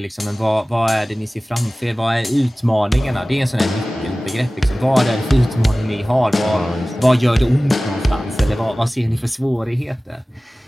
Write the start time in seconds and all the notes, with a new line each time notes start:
0.20 closed hi-hat
0.88 closed hi-hat
1.56 closed hi-hat
2.25 closed hi-hat
2.92 kick, closed hi-hat
3.60 snare, closed hi-hat
4.28 closed hi-hat
4.63 kick
4.96 snare, closed hi-hat
5.31 kick
5.64 kick, closed hi-hat
6.33 snare, closed hi-hat
7.02 closed hi-hat
7.36 kick
7.70 snare, closed hi-hat
8.05 kick
8.39 kick, closed hi-hat